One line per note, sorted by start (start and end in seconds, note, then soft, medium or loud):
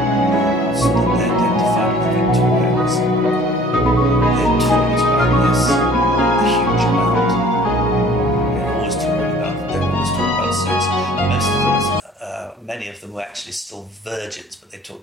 0.00 0.83 B2 medium
0.00 2.28 E3 medium
0.00 0.56 G#3 medium
0.00 0.68 G#3 soft
0.00 0.84 B3 soft
0.00 0.79 C#4 medium
0.00 0.20 E4 medium
0.00 1.17 E4 soft
0.00 0.44 G#4 soft
0.00 0.84 B4 soft
0.00 0.21 C#5 medium
0.00 0.56 C#5 soft
0.00 0.21 E5 medium
0.00 0.32 F#5 medium
0.00 0.56 G#5 medium
0.00 0.84 B5 soft
0.09 0.32 E5 soft
0.21 1.65 C#6 soft
0.33 0.69 E4 soft
0.33 0.50 E4 soft
0.33 0.69 C#5 medium
0.33 0.49 C#5 soft
0.33 1.54 E5 soft
0.33 0.81 E5 medium
0.33 0.70 E5 medium
0.46 0.84 G#4 medium
0.57 1.29 C#5 soft
0.69 0.83 G#3 soft
0.81 1.20 A#1 medium
0.81 2.29 A#2 medium
0.81 0.87 C#4 medium
0.81 3.70 F#4 medium
0.81 1.30 C#5 medium
0.81 0.87 C#6 medium
0.94 2.29 E3 soft
0.94 0.99 A#3 medium
0.94 1.00 A#5 medium
1.05 2.14 F#3 soft
1.05 1.30 B3 medium
1.05 1.12 B5 medium
1.18 2.29 E4 soft
1.30 1.38 A#3 medium
1.30 1.66 E4 medium
1.30 1.47 F#4 soft
1.30 1.66 C#5 medium
1.30 1.79 D#5 medium
1.30 1.46 E5 medium
1.30 1.66 F#5 medium
1.30 1.54 A#5 medium
1.42 1.90 F#4 soft
1.54 1.62 G#3 medium
1.54 1.78 E5 medium
1.54 1.78 G#5 medium
1.66 2.29 C#6 medium
1.79 2.03 F#3 medium
1.79 2.15 E4 medium
1.79 1.95 F#4 soft
1.79 2.15 C#5 medium
1.79 2.28 C#5 medium
1.79 2.29 E5 soft
1.79 1.96 E5 soft
1.79 2.15 F#5 medium
1.79 1.86 F#5 medium
1.91 2.87 F#4 medium
2.03 2.27 E3 medium
2.03 2.29 C#5 medium
2.03 2.10 E5 medium
2.15 2.50 F#3 soft
2.27 2.66 B1 medium
2.27 3.72 B2 medium
2.27 3.70 D#3 medium
2.27 2.39 F#3 medium
2.27 3.23 B4 medium
2.27 2.33 F#5 medium
2.39 2.52 F#3 medium
2.39 3.84 B3 soft
2.39 2.51 F#5 medium
2.51 2.60 E3 medium
2.51 3.60 F#3 soft
2.51 2.57 E5 medium
2.64 4.08 D#4 soft
2.76 3.47 F#3 medium
2.76 3.12 D#4 medium
2.76 2.92 F#4 medium
2.76 3.47 B4 soft
2.76 3.12 B4 medium
2.76 3.13 D#5 medium
2.76 2.93 D#5 medium
2.76 3.48 F#5 medium
2.88 3.35 F#4 soft
3.00 3.23 D#5 medium
3.13 6.68 B5 medium
3.24 3.61 D#4 medium
3.24 3.40 F#4 soft
3.24 3.61 B4 medium
3.24 4.45 D#5 medium
3.24 3.40 D#5 medium
3.24 3.61 D#5 medium
3.24 3.74 D#5 medium
3.37 3.75 F#4 medium
3.48 6.68 B4 medium
3.61 3.75 F#3 soft
3.72 4.13 B1 medium
3.72 4.14 B1 medium
3.72 5.19 B2 medium
3.72 5.15 D#3 medium
3.72 3.78 D#4 medium
3.72 6.61 G#4 medium
3.72 4.22 B4 medium
3.72 3.79 D#6 medium
3.85 6.68 B3 soft
3.85 3.90 B3 medium
3.85 3.91 B5 medium
3.97 5.06 G#3 soft
3.97 4.21 C#4 medium
3.97 4.03 C#6 medium
4.10 4.32 D#4 soft
4.21 4.45 B3 medium
4.21 4.29 D#4 medium
4.21 4.29 G#4 medium
4.21 4.38 G#4 soft
4.21 4.37 D#5 medium
4.21 5.17 D#5 medium
4.21 4.30 D#5 medium
4.21 4.27 B5 medium
4.33 4.94 D#4 soft
4.45 4.70 A#3 medium
4.45 4.69 D#5 medium
4.45 4.51 A#5 medium
4.58 6.04 G#5 soft
4.69 4.94 G#3 medium
4.69 4.78 D#4 medium
4.69 4.78 G#4 medium
4.69 4.86 G#4 medium
4.69 4.78 D#5 medium
4.69 5.21 D#5 soft
4.69 4.86 D#5 medium
4.69 4.75 G#5 medium
4.83 5.67 G#4 soft
4.94 5.19 D#4 medium
4.94 5.18 D#6 medium
5.07 5.42 G#3 soft
5.18 5.60 B1 medium
5.18 6.68 B2 medium
5.18 6.63 F3 medium
5.18 5.23 F4 medium
5.18 5.68 C#5 medium
5.18 5.25 F6 medium
5.31 6.68 F3 medium
5.31 5.36 C#4 medium
5.31 5.38 C#6 medium
5.43 6.52 G#3 soft
5.43 5.51 D#4 medium
5.43 5.49 D#6 medium
5.56 5.79 F4 soft
5.67 5.75 C#4 medium
5.67 5.76 C#4 medium
5.67 5.84 G#4 medium
5.67 5.76 G#4 soft
5.67 5.85 F5 medium
5.67 5.77 F5 medium
5.67 6.64 G#5 medium
5.67 5.74 C#6 medium
5.80 6.41 F4 soft
5.92 6.01 B3 medium
5.92 6.16 F5 soft
5.92 6.19 B5 medium
6.17 6.41 A#3 medium
6.17 6.25 C#4 soft
6.17 6.33 G#4 soft
6.17 6.26 G#4 soft
6.17 6.68 F5 soft
6.17 6.34 F5 soft
6.17 6.26 F5 soft
6.17 6.43 A#5 medium
6.30 6.68 G#4 soft
6.41 6.49 G#3 medium
6.41 6.68 F4 soft
6.41 6.66 G#5 medium
6.54 6.68 G#3 soft
6.66 7.07 A#1 medium
6.66 7.67 A#2 medium
6.66 7.65 F#3 medium
6.66 6.71 C#4 medium
6.66 7.65 A#4 medium
6.66 7.15 F#5 medium
6.66 6.72 C#6 medium
6.77 6.90 A#3 medium
6.77 6.85 A#5 medium
6.90 7.67 F#3 soft
6.90 6.98 C#4 medium
6.90 7.16 C#6 medium
7.03 7.27 F#4 soft
7.14 7.22 B3 medium
7.14 7.23 C#4 soft
7.14 7.23 A#4 soft
7.14 7.67 A#4 soft
7.14 7.32 A#4 soft
7.14 7.64 F5 medium
7.14 7.31 F#5 soft
7.14 7.24 F#5 soft
7.14 7.40 B5 medium
7.28 7.68 F#4 soft
7.39 7.47 A#3 medium
7.39 7.67 F#5 soft
7.39 7.67 A#5 medium
7.53 7.67 A#5 soft
7.64 8.07 B1 soft
7.64 8.18 B2 soft
7.64 7.72 G#3 medium
7.64 8.75 G#3 soft
7.64 7.73 B3 soft
7.64 8.75 G#4 soft
7.64 7.73 G#4 soft
7.64 7.81 G#4 soft
7.64 8.15 D#5 medium
7.64 7.81 D#5 soft
7.64 7.74 D#5 soft
7.64 7.91 G#5 medium
7.78 8.18 B3 soft
7.90 8.15 F#3 soft
7.90 8.27 G#3 soft
7.90 7.97 F#5 medium
8.03 8.18 D#4 soft
8.15 8.59 C#2 soft
8.15 9.71 C#3 soft
8.15 9.16 F3 soft
8.15 9.44 C#5 soft
8.15 9.16 F5 medium
8.29 9.71 G#3 soft
8.42 8.66 C#4 soft
8.55 9.43 G#4 soft
8.66 8.75 G#3 soft
8.66 9.55 C#4 soft
8.66 8.74 G#4 soft
8.66 8.83 G#4 soft
8.66 8.83 C#5 soft
8.66 8.75 C#5 soft
8.80 9.04 C#5 soft
8.92 9.40 D#3 soft
8.92 9.40 D#5 medium
8.92 9.17 G#5 soft
9.05 9.30 C#5 soft
9.18 9.26 G#3 soft
9.18 9.26 G#4 soft
9.18 9.34 G#4 soft
9.18 9.26 C#5 soft
9.18 9.35 C#5 soft
9.18 9.71 G#5 soft
9.31 12.00 C#5 soft
9.43 9.69 F3 soft
9.43 9.71 G#4 soft
9.43 9.51 F5 soft
9.57 10.17 C#4 soft
9.68 10.10 F#1 soft
9.68 10.10 F#2 soft
9.68 11.16 F#2 soft
9.68 9.74 F#3 medium
9.68 9.73 F#5 medium
9.68 10.15 C#6 soft
9.81 9.87 G#3 soft
9.81 9.86 G#5 medium
9.93 10.04 A#3 medium
9.93 10.91 A#3 soft
9.93 10.17 A#5 medium
10.17 10.25 F#3 soft
10.17 10.30 B3 medium
10.17 10.26 C#4 soft
10.17 10.27 F#4 soft
10.17 10.27 A#4 soft
10.17 10.42 B5 medium
10.17 10.67 D#6 soft
10.42 11.18 C#3 soft
10.42 10.54 A#3 medium
10.42 10.50 A#5 medium
10.67 10.75 F#3 soft
10.67 10.79 G#3 medium
10.67 10.75 C#4 soft
10.67 11.64 C#4 soft
10.67 10.76 F#4 soft
10.67 10.76 A#4 soft
10.67 10.91 G#5 medium
10.67 12.00 C#6 medium
10.91 11.02 F#3 medium
10.91 11.18 A#3 soft
10.91 11.00 F#5 medium
11.16 11.57 F#1 medium
11.16 11.57 F#2 medium
11.16 12.00 F#2 medium
11.16 11.28 F3 medium
11.16 11.25 F5 medium
11.41 11.89 G#3 medium
11.41 12.00 B3 soft
11.41 11.89 G#5 medium
11.65 11.73 G#3 medium
11.65 12.00 C#4 soft
11.65 11.73 C#4 medium
11.65 11.74 F4 medium
11.65 11.74 B4 medium
11.90 12.00 C#3 soft
11.90 12.00 D#3 medium
11.90 12.00 D#5 medium